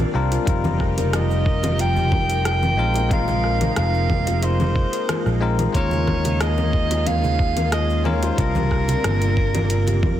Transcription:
Already playing: analog synth pad C3 A#3 D4 F4, tine electric piano D4 F4 A#4, soprano saxophone D5
0.14 fingered electric bass C2, tine electric piano G3 C4 D4 F4 A#4
0.32 kalimba F4, closed hi-hat, cabasa
0.45 fingered electric bass F1, analog synth pad F3 D#4 G4 A#4, tine electric piano G3 C4 D#4 F4, kalimba F4, kick, closed hi-hat, cabasa
0.49 tine electric piano A#4
0.64 kalimba G4, high conga, low conga, cabasa
0.80 kick, cross-stick
0.97 kalimba A#4, closed hi-hat, high bongo, low conga, cabasa
1.13 kalimba F4, soprano saxophone D#5, cross-stick, closed hi-hat, low conga, cabasa
1.30 high bongo, cabasa
1.46 kick
1.63 kalimba F4, closed hi-hat, high bongo, high conga, low conga, cabasa
1.78 kalimba F4, soprano saxophone G5, closed hi-hat, high conga, cabasa
1.96 kalimba G4, low conga, cabasa
2.12 kick, low conga
2.30 kalimba A#4, closed hi-hat, cabasa
2.45 kalimba F4, soprano saxophone G5, cross-stick, closed hi-hat, cabasa
2.63 low conga, cabasa
2.77 fingered electric bass A#1, tine electric piano G#3 C4 D#4 F4 A#4, analog synth pad G#3 A#3
2.94 kalimba F4, closed hi-hat, high bongo, cabasa
3.09 tine electric piano G#3 C4 D#4 F4, kalimba F4, soprano saxophone F5, kick, closed hi-hat, low conga, cabasa
3.13 tine electric piano A#4
3.28 kalimba G#4, high conga, low conga, cabasa
3.44 cross-stick
3.61 kalimba A#4, closed hi-hat, high bongo, low conga, cabasa
3.76 fingered electric bass F1, kalimba F4, soprano saxophone F5, cross-stick, closed hi-hat, cabasa
3.94 cabasa
4.10 kick, low conga
4.27 kalimba F4, closed hi-hat, high bongo, high conga, cabasa
4.43 kalimba F4, soprano saxophone C5, closed hi-hat, cabasa
4.60 kalimba G#4, low conga, cabasa
4.76 kick
4.93 kalimba A#4, closed hi-hat, cabasa
5.09 kalimba F4, cross-stick, closed hi-hat, low conga, cabasa
5.26 fingered electric bass A#1, cross-stick, cabasa
5.41 tine electric piano G#3 C4 D#4 F4 A#4
5.59 kalimba F4, closed hi-hat, low conga, cabasa
5.72 fingered electric bass D#2, analog synth pad D#3 C#4 F4 G#4, tine electric piano G#3 C#4 D#4 F4, kalimba F4, soprano saxophone C#5, kick, closed hi-hat, cabasa
5.77 tine electric piano A#4
5.91 kalimba G#4, high conga, low conga, cabasa
6.07 kick, cross-stick, low conga
6.25 kalimba A#4, closed hi-hat, high bongo, low conga, cabasa
6.41 kalimba F4, soprano saxophone D#5, cross-stick, closed hi-hat, cabasa
6.57 high bongo, low conga, cabasa
6.73 kick
6.91 kalimba F4, closed hi-hat, high bongo, high conga, cabasa
7.07 kalimba F4, soprano saxophone F5, closed hi-hat, high conga, low conga, cabasa
7.24 kalimba G#4, low conga, cabasa
7.39 kick
7.57 kalimba A#4, closed hi-hat, low conga, cabasa
7.72 kalimba F4, soprano saxophone D#5, cross-stick, closed hi-hat, cabasa
7.90 cabasa
8.04 tine electric piano G#3 C#4 D#4 F4 A#4, soprano saxophone C#5, low conga
8.23 kalimba F4, soprano saxophone C5, closed hi-hat, high bongo, cabasa
8.36 fingered electric bass C2, analog synth pad C3 A#3 D4, tine electric piano G3 C4 D4 F4 A#4, kalimba F4, soprano saxophone A#4, kick, closed hi-hat, cabasa
8.55 kalimba G4, high conga, low conga, cabasa
8.71 kick, cross-stick
8.88 kalimba A#4, closed hi-hat, high bongo, low conga, cabasa
9.04 fingered electric bass G1, kalimba F4, cross-stick, closed hi-hat, low conga, cabasa
9.21 closed hi-hat, high bongo, cabasa
9.37 kick
9.55 kalimba F4, closed hi-hat, high bongo, high conga, low conga, cabasa
9.70 kalimba F4, closed hi-hat, cabasa
9.87 kalimba G4, closed hi-hat, low conga, cabasa
10.03 fingered electric bass F2, kick, low conga

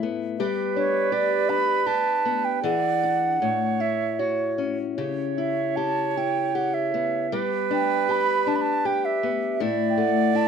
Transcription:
Already playing: steel-string acoustic guitar A2 A3 E4
0.03 steel-string acoustic guitar B3
0.38 steel-string acoustic guitar G3 G4, flute B4
0.76 steel-string acoustic guitar D4, flute C#5
1.12 steel-string acoustic guitar G4, flute D5
1.49 steel-string acoustic guitar D4, flute B5
1.87 steel-string acoustic guitar G4, flute A5
2.25 steel-string acoustic guitar B3
2.45 flute G5
2.62 steel-string acoustic guitar E3 G#4, flute D5 F#5
3.03 steel-string acoustic guitar D4
3.41 steel-string acoustic guitar A2, flute C#5
3.80 steel-string acoustic guitar E4, flute E5
4.19 steel-string acoustic guitar F#4, flute C#5
4.58 steel-string acoustic guitar C#4
4.95 steel-string acoustic guitar C#3 G4, flute C#5
5.38 steel-string acoustic guitar E4, flute E5
5.76 steel-string acoustic guitar G4, flute A5
6.11 flute A5
6.17 steel-string acoustic guitar E4, flute G5
6.55 steel-string acoustic guitar G4, flute F#5
6.74 flute E5
6.94 steel-string acoustic guitar B3
7.31 steel-string acoustic guitar G3 G4, flute B4
7.71 steel-string acoustic guitar D4, flute G5
8.09 steel-string acoustic guitar G4, flute B5
8.47 steel-string acoustic guitar D4, flute A5
8.56 flute B5
8.62 flute A5
8.85 steel-string acoustic guitar G4, flute G5
9.05 flute E5
9.23 steel-string acoustic guitar B3
9.53 flute E5
9.60 steel-string acoustic guitar A2 E4, flute D5
9.90 flute G5
9.98 steel-string acoustic guitar A3, flute F#5
10.35 steel-string acoustic guitar E4, flute A5

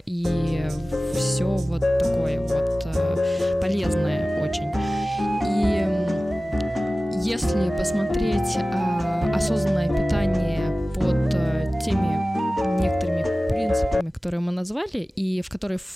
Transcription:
0.24 upright bass F1, nylon-string guitar F3 D4 G#4 C5, shaker
0.47 shaker
0.70 shaker
0.92 nylon-string guitar D4 G#4 C5, shaker
1.13 upright bass C2, nylon-string guitar C3 D4 G#4 C5, shaker
1.36 shaker
1.58 shaker
1.81 nylon-string guitar F4 G#4 C#5, shaker
2.03 upright bass A#1, nylon-string guitar A#3, shaker
2.26 shaker
2.48 nylon-string guitar F4 G#4 C#5, shaker
2.70 shaker
2.93 upright bass F2, nylon-string guitar F3 F4 G#4 C#5, shaker
3.16 nylon-string guitar F4 G#4 C#5, shaker
3.39 nylon-string guitar F4 G#4 C#5, shaker
3.61 shaker
3.83 upright bass F2, nylon-string guitar F3 G#3 D#4 G4, flute C5, kick, cross-stick, closed hi-hat
4.06 flute D#5, closed hi-hat
4.29 closed hi-hat
4.51 flute F5, kick, closed hi-hat
4.73 upright bass C2, nylon-string guitar C3 G#3 D#4 G4, flute G5, kick, cross-stick, closed hi-hat
4.96 closed hi-hat
5.18 nylon-string guitar G#3 D#4 G4, flute G#5, closed hi-hat
5.40 nylon-string guitar G#3 D4 F#4, flute F5, kick, cross-stick, closed hi-hat
5.63 upright bass E2, nylon-string guitar E3, flute E5, kick, closed hi-hat
5.86 flute D5, closed hi-hat
6.07 nylon-string guitar G#3 D4 F#4, cross-stick, closed hi-hat
6.30 flute E5, kick, closed hi-hat
6.52 upright bass B1, nylon-string guitar B2 G#3 D4 F#4, kick, closed hi-hat
6.75 nylon-string guitar G#3 D4 F#4, cross-stick, closed hi-hat
6.97 closed hi-hat
7.20 kick, closed hi-hat
7.42 upright bass D#2, nylon-string guitar D#3 G3 C4 F4, flute C5, kick, cross-stick, closed hi-hat
7.65 flute D#5, closed hi-hat
7.87 closed hi-hat
8.09 nylon-string guitar G3 C4 F4, kick, closed hi-hat
8.13 flute F5
8.31 upright bass A#1, nylon-string guitar A#2, kick, cross-stick, closed hi-hat
8.36 flute G5
8.54 nylon-string guitar G3 C4 F4, closed hi-hat
8.76 flute G#5, closed hi-hat
8.99 flute F5, kick, cross-stick, closed hi-hat
9.21 upright bass D2, nylon-string guitar D3 G#3 C4 F4, kick, closed hi-hat
9.26 flute E5
9.43 closed hi-hat
9.48 flute D5
9.66 cross-stick, closed hi-hat
9.89 nylon-string guitar D4 F4 B4, kick, closed hi-hat
9.93 flute E5
10.11 upright bass G1, nylon-string guitar G3, kick, closed hi-hat
10.33 cross-stick, closed hi-hat
10.56 nylon-string guitar D4 F4 B4, closed hi-hat
10.78 kick, closed hi-hat
11.00 upright bass C2, nylon-string guitar C3 A#3 D#4 G4, flute C5, kick, cross-stick, closed hi-hat
11.23 flute D#5, closed hi-hat
11.45 closed hi-hat
11.68 kick, closed hi-hat
11.72 flute F5
11.90 upright bass G2, nylon-string guitar G3 A#3 D#4 G4, kick, cross-stick, closed hi-hat
11.94 flute G5
12.12 closed hi-hat
12.34 nylon-string guitar A#3 D#4 G4, closed hi-hat
12.39 flute A#5
12.56 nylon-string guitar D#4 A4 C#5, kick, cross-stick, closed hi-hat
12.61 flute G5
12.79 upright bass F2, nylon-string guitar F3, kick, closed hi-hat
12.84 flute F5
13.02 flute D#5, closed hi-hat
13.24 nylon-string guitar D#4 A4 C#5, cross-stick, closed hi-hat
13.47 kick, closed hi-hat
13.51 flute F5
13.69 upright bass C2, nylon-string guitar C3 D#4 A4 C#5, kick, closed hi-hat
13.91 nylon-string guitar D#4 A4 C#5, cross-stick, closed hi-hat

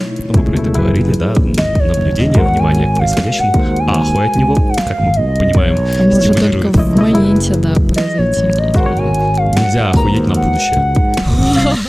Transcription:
Already playing: reed electric piano B2 A3 D#4 E4 C#5, soft synth lead C#5
0.16 muted fretless electric bass stroke, closed hi-hat
0.34 fretless electric bass C#2, reed electric piano B2 A3 E4, kick, closed hi-hat
0.39 reed electric piano G#4
0.55 reed electric piano B2 A3 E4, closed hi-hat
0.60 reed electric piano A4
0.74 fretless electric bass F#1, reed electric piano F#3 E4 G#4, closed hi-hat
0.79 reed electric piano B4
0.96 closed hi-hat
1.14 muted fretless electric bass stroke, closed hi-hat
1.35 fretless electric bass A#1, kick, closed hi-hat
1.54 fretless electric bass G#1, soft synth lead D#5, finger snap, snare, closed hi-hat
1.75 soft synth lead C#5, kick, closed hi-hat
1.94 fretless electric bass F#1, closed hi-hat
2.16 fretless electric bass E1, soft synth lead D#5, snare, closed hi-hat
2.34 fretless electric bass G#1, reed electric piano G#3 F#4 A#4, soft synth lead F#5, kick, closed hi-hat
2.39 reed electric piano C5
2.46 reed electric piano C#5
2.57 soft synth lead G#5, closed hi-hat
2.75 closed hi-hat
2.95 soft synth lead F5, closed hi-hat
3.13 snare, closed hi-hat
3.17 finger snap
3.39 soft synth lead F#5, muted fretless electric bass stroke
3.54 fretless electric bass D#2, reed electric piano G#3 F#4 A#4, kick, closed hi-hat
3.59 reed electric piano C5
3.76 soft synth lead G#5, closed hi-hat
3.94 closed hi-hat
4.16 closed hi-hat
4.34 fretless electric bass C#2, closed hi-hat
4.55 fretless electric bass G#2, kick, closed hi-hat
4.69 soft synth lead F#5
4.74 soft synth lead F5, finger snap, snare, closed hi-hat
4.99 fretless electric bass G#1
5.14 fretless electric bass C2, soft synth lead D#5, closed hi-hat
5.36 closed hi-hat
5.53 fretless electric bass B1, soft synth lead C#5, kick, closed hi-hat
5.77 closed hi-hat
5.95 closed hi-hat
6.15 reed electric piano B2 A3 E4, closed hi-hat
6.21 reed electric piano C#5
6.33 snare, closed hi-hat
6.37 finger snap
6.59 muted fretless electric bass stroke
6.74 fretless electric bass C#2, reed electric piano B2 A3 E4, kick, closed hi-hat
6.79 reed electric piano D#5
6.95 reed electric piano B2 A3 E4, closed hi-hat
7.01 reed electric piano D#5
7.13 fretless electric bass F#1, reed electric piano F#3 E4 G#4, closed hi-hat
7.18 reed electric piano A#4
7.25 reed electric piano B4
7.36 closed hi-hat
7.54 closed hi-hat
7.75 kick, closed hi-hat
7.94 soft synth lead D#5, finger snap, snare, closed hi-hat
8.18 fretless electric bass A#1, soft synth lead C#5
8.34 fretless electric bass A1, closed hi-hat
8.56 soft synth lead D#5, closed hi-hat
8.74 fretless electric bass G#1, reed electric piano G#3 F#4 A#4, soft synth lead F#5, kick, closed hi-hat
8.80 reed electric piano C5
8.86 reed electric piano C#5
8.97 soft synth lead G#5, closed hi-hat
9.14 closed hi-hat
9.35 soft synth lead F5, closed hi-hat
9.53 soft synth lead F#5, snare, closed hi-hat
9.57 finger snap
9.79 muted fretless electric bass stroke
9.93 fretless electric bass D#2, reed electric piano G#3 F#4 A#4, soft synth lead A#5, kick, closed hi-hat
9.99 reed electric piano B4
10.05 reed electric piano C5
10.16 closed hi-hat
10.34 soft synth lead F#5, closed hi-hat
10.56 closed hi-hat
10.73 fretless electric bass C#2, closed hi-hat
10.95 fretless electric bass G#2, kick, closed hi-hat
11.14 finger snap, snare, closed hi-hat
11.38 fretless electric bass G#1
11.53 fretless electric bass C2, soft synth lead F5, closed hi-hat

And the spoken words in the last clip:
ну, мы про это говорили, да, наблюдение, внимание к происходящему, ахуй от него, как мы понимаем, Он может только в моменте, да, произойти. Нельзя охуеть на будущее.